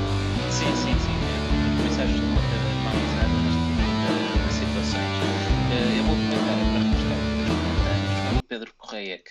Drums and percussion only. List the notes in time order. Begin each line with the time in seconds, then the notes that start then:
0.07 open hi-hat
0.35 clap
0.63 snare, clap, open hi-hat
0.93 kick
1.22 open hi-hat
1.50 kick
1.78 snare, clap, open hi-hat
2.07 kick
2.36 kick, open hi-hat
2.92 snare, clap, open hi-hat
3.22 kick
3.50 open hi-hat
3.79 kick
4.07 snare, clap, open hi-hat
4.36 kick
4.65 open hi-hat
5.20 snare, clap, open hi-hat
5.50 kick
5.79 open hi-hat
6.07 kick
6.35 snare, clap, open hi-hat
6.64 kick
6.93 kick, open hi-hat
7.49 snare, clap, open hi-hat
7.78 kick
8.06 open hi-hat
8.34 kick